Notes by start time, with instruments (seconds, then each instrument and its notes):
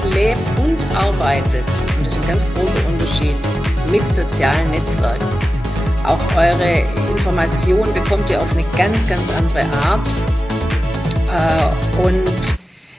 Already playing: analog synth pad F#3 C#4 E4 G#4 A4
0.02 analog synth bass E1, synth pluck F#3, supersaw synth F#4, closed hi-hat
0.13 synth pluck C#4, supersaw synth F#4, kick, clap, closed hi-hat
0.24 synth pluck A3, supersaw synth F#4 A4 C#5 F#5, closed hi-hat, mid tom
0.35 analog synth bass F#1, synth pluck A3, supersaw synth F#4, open hi-hat
0.46 analog synth bass F#1, synth pluck E3, supersaw synth F#4, closed hi-hat, mid tom
0.57 synth pluck E3, supersaw synth F#4 A4 C#5 F#5, kick, closed hi-hat
0.68 synth pluck A3, supersaw synth F#4, closed hi-hat
0.79 analog synth bass F#1, synth pluck C#4, supersaw synth F#4, open hi-hat
0.90 analog synth bass E1, synth pluck F#3, supersaw synth F#4 A4 C#5 F#5, closed hi-hat
1.01 synth pluck C#4, supersaw synth F#4, kick, clap, closed hi-hat
1.12 synth pluck A3, supersaw synth F#4 A4 C#5 F#5, closed hi-hat, mid tom
1.23 analog synth bass F#1, synth pluck A3, supersaw synth F#4, open hi-hat
1.34 analog synth bass F#1, synth pluck E3, supersaw synth F#4, closed hi-hat
1.45 supersaw synth E4 A4 C#5 E5, kick, closed hi-hat
1.56 synth pluck A3, supersaw synth F#4, closed hi-hat
1.67 analog synth bass F#2, supersaw synth C#4 F#4 A4 C#5, synth pluck C#4, open hi-hat, mid tom
1.78 analog synth bass E1, synth pluck F#3, supersaw synth F#4, closed hi-hat
1.89 synth pluck C#4, supersaw synth F#4, kick, clap, closed hi-hat
2.00 synth pluck A3, closed hi-hat, mid tom
2.11 analog synth bass F#1, synth pluck A3, supersaw synth F#4, open hi-hat
2.22 analog synth bass F#1, synth pluck E3, supersaw synth F#4, closed hi-hat
2.33 synth pluck E3, analog synth pad G#3 E4, supersaw synth F#4 G#4 C#5 F#5, kick, closed hi-hat
2.45 synth pluck C#4, supersaw synth G#4, closed hi-hat
2.56 analog synth bass G#1, synth pluck E4, supersaw synth G#4, open hi-hat
2.66 analog synth bass F#1, synth pluck G#3, supersaw synth E4 G#4 C#5 E5, closed hi-hat
2.78 synth pluck E4, supersaw synth G#4, kick, clap, closed hi-hat
2.89 synth pluck C#4, supersaw synth G#4, closed hi-hat, mid tom
3.00 analog synth bass G#1, synth pluck C#4, supersaw synth D4 E4 G#4 D5, open hi-hat
3.11 analog synth bass G#1, synth pluck E3, supersaw synth G#4, closed hi-hat
3.22 synth pluck E3, supersaw synth F#4 G#4 C#5 F#5, kick, closed hi-hat
3.33 synth pluck C#4, supersaw synth G#4, closed hi-hat
3.44 analog synth bass G#2, supersaw synth C#4 E4 G#4 C#5, synth pluck E4, open hi-hat
3.55 analog synth bass F#1, synth pluck G#3, supersaw synth G#4, closed hi-hat
3.66 synth pluck E4, supersaw synth G#4, kick, clap, closed hi-hat
3.77 synth pluck C#4, supersaw synth F#4 G#4 C#5 F#5, closed hi-hat, mid tom
3.88 analog synth bass G#1, synth pluck C#4, supersaw synth G#4, open hi-hat
3.99 analog synth bass G#1, synth pluck E3, supersaw synth G#4, closed hi-hat, mid tom
4.10 synth pluck E3, supersaw synth F#4 G#4 C#5 F#5, kick, closed hi-hat
4.21 synth pluck C#4, supersaw synth G#4, closed hi-hat
4.32 analog synth bass G#1, synth pluck E4, supersaw synth G#4, open hi-hat
4.43 analog synth bass F#1, synth pluck G#3, supersaw synth F#4 G#4 C#5 F#5, closed hi-hat
4.54 synth pluck E4, kick, clap, closed hi-hat
4.65 synth pluck C#4, supersaw synth F#4 G#4 C#5 F#5, closed hi-hat, mid tom
4.76 analog synth bass G#1, synth pluck C#4, supersaw synth G#4, open hi-hat
4.87 analog synth bass G#1, synth pluck E3, supersaw synth G#4, closed hi-hat
4.98 synth pluck E3, supersaw synth E4 G#4 C#5 E5, kick, closed hi-hat
5.09 synth pluck C#4, supersaw synth G#4, closed hi-hat
5.20 analog synth bass G#2, synth pluck E4, supersaw synth F#4 G#4 C#5 F#5, open hi-hat, mid tom
5.31 analog synth bass F#1, synth pluck G#3, supersaw synth G#4, closed hi-hat
5.42 synth pluck E4, kick, clap, closed hi-hat
5.53 synth pluck C#4, closed hi-hat, mid tom
5.64 analog synth bass G#1, synth pluck C#4, supersaw synth G#4, open hi-hat
5.75 analog synth bass G#1, synth pluck E3, supersaw synth G#4, closed hi-hat
5.86 synth pluck E3, supersaw synth E4 G#4 C#5 E5, kick, closed hi-hat
5.97 synth pluck C#4, supersaw synth G#4, closed hi-hat
6.08 analog synth bass G#1, synth pluck E4, supersaw synth G#4, open hi-hat
6.19 analog synth bass F#1, synth pluck G#3, supersaw synth C#4 E4 G#4 C#5, closed hi-hat
6.30 synth pluck E4, supersaw synth G#4, kick, clap, closed hi-hat
6.42 synth pluck C#4, supersaw synth G#4, closed hi-hat, mid tom
6.52 analog synth bass G#1, synth pluck C#4, supersaw synth C#4 E4 G#4 C#5, open hi-hat
6.64 analog synth bass G#1, synth pluck E3, supersaw synth G#4, closed hi-hat
6.75 synth pluck E3, supersaw synth E4 G#4 C#5 E5, kick, closed hi-hat
6.86 synth pluck C#4, supersaw synth G#4, closed hi-hat
6.97 analog synth bass G#2, supersaw synth C#4 E4 G#4 C#5, synth pluck E4, open hi-hat
7.08 analog synth bass F#1, synth pluck G#3, supersaw synth G#4, closed hi-hat
7.19 synth pluck E4, supersaw synth G#4, kick, clap, closed hi-hat
7.30 synth pluck C#4, supersaw synth E4 G#4 C#5 E5, closed hi-hat, mid tom
7.41 analog synth bass G#1, synth pluck C#4, supersaw synth G#4, open hi-hat
7.52 analog synth bass G#1, synth pluck E3, supersaw synth G#4, closed hi-hat, mid tom
7.63 synth pluck E3, supersaw synth E4 G#4 C#5 E5, kick, closed hi-hat
7.74 synth pluck C#4, supersaw synth G#4, closed hi-hat
7.85 analog synth bass G#1, synth pluck E4, supersaw synth G#4, open hi-hat
7.96 analog synth bass F#1, synth pluck G#3, supersaw synth E4 G#4 C#5 E5, closed hi-hat
8.07 synth pluck E4, supersaw synth G#4, kick, clap, closed hi-hat
8.18 synth pluck C#4, supersaw synth E4 G#4 C#5 E5, closed hi-hat, mid tom
8.29 analog synth bass G#1, synth pluck C#4, supersaw synth G#4, open hi-hat
8.40 analog synth bass G#1, synth pluck E3, supersaw synth G#4, closed hi-hat
8.51 synth pluck E3, supersaw synth D4 E4 G#4 D5, kick, closed hi-hat, reverse cymbal
8.62 synth pluck C#4, supersaw synth G#4, closed hi-hat
8.73 analog synth bass G#2, supersaw synth B3 E4 G#4 B4, synth pluck E4, open hi-hat, mid tom
8.84 analog synth bass E2, synth pluck G#3, supersaw synth G#4, closed hi-hat
8.95 synth pluck E4, supersaw synth G#4, kick, clap, closed hi-hat
9.06 synth pluck C#4, closed hi-hat, mid tom
9.17 analog synth bass G#1, synth pluck C#4, supersaw synth G#4, open hi-hat
9.28 analog synth bass G#1, synth pluck E3, supersaw synth G#4, closed hi-hat
9.39 synth pluck E3, analog synth pad A3 C#4, supersaw synth E4 A4 C#5 E5, kick, closed hi-hat, maracas
9.50 synth pluck C#4, supersaw synth A4, closed hi-hat
9.61 analog synth bass A1, synth pluck E4, supersaw synth A4, open hi-hat, maracas
9.72 analog synth bass E1, synth pluck A3, supersaw synth C#4 E4 A4 C#5, closed hi-hat, maracas
9.83 synth pluck E4, supersaw synth A4, kick, clap, closed hi-hat, maracas
9.95 synth pluck C#4, supersaw synth A4, closed hi-hat, mid tom
10.05 analog synth bass A1, synth pluck C#4, supersaw synth C#4 E4 A4 C#5, open hi-hat, maracas
10.15 analog synth bass A1, synth pluck E3, supersaw synth A4, closed hi-hat, maracas
10.27 synth pluck E3, supersaw synth E4 A4 C#5 E5, kick, closed hi-hat, maracas
10.39 synth pluck C#4, supersaw synth A4, closed hi-hat
10.50 analog synth bass A2, supersaw synth C#4 E4 A4 C#5, synth pluck E4, open hi-hat, maracas
10.61 analog synth bass E1, synth pluck A3, supersaw synth A4, closed hi-hat, maracas
10.72 synth pluck E4, supersaw synth A4, kick, clap, closed hi-hat, maracas
10.83 synth pluck C#4, supersaw synth E4 A4 C#5 E5, closed hi-hat, mid tom
10.94 analog synth bass A1, synth pluck C#4, supersaw synth A4, open hi-hat, maracas
11.05 analog synth bass A1, synth pluck E3, supersaw synth A4, closed hi-hat, mid tom, maracas
11.15 synth pluck E3, supersaw synth E4 A4 C#5 E5, kick, closed hi-hat, maracas
11.27 synth pluck C#4, supersaw synth A4, closed hi-hat
11.38 analog synth bass A1, synth pluck E4, supersaw synth A4, open hi-hat, maracas
11.49 analog synth bass E1, synth pluck A3, supersaw synth E4 A4 C#5 E5, closed hi-hat, maracas
11.60 synth pluck E4, supersaw synth A4, kick, clap, closed hi-hat, maracas
11.71 synth pluck C#4, supersaw synth E4 A4 C#5 E5, closed hi-hat, mid tom
11.82 analog synth bass A1, synth pluck C#4, supersaw synth A4, open hi-hat, maracas
11.93 analog synth bass A1, synth pluck E3, supersaw synth A4, closed hi-hat, maracas
12.04 synth pluck E3, supersaw synth D4 E4 A4 D5, kick, closed hi-hat, maracas
12.15 synth pluck C#4, supersaw synth A4, closed hi-hat
12.26 analog synth bass A2, synth pluck E4, supersaw synth E4 A4 C#5 E5, open hi-hat, mid tom, maracas
12.37 analog synth bass E1, synth pluck A3, supersaw synth A4, closed hi-hat, maracas
12.47 synth pluck E4, supersaw synth A4, kick, clap, closed hi-hat, maracas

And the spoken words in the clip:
lebt und arbeitet, und das ist ein ganz großer Unterschied, mit sozialen Netzwerken. Auch eure Informationen bekommt ihr auf eine ganz, ganz andere Art. Äh, und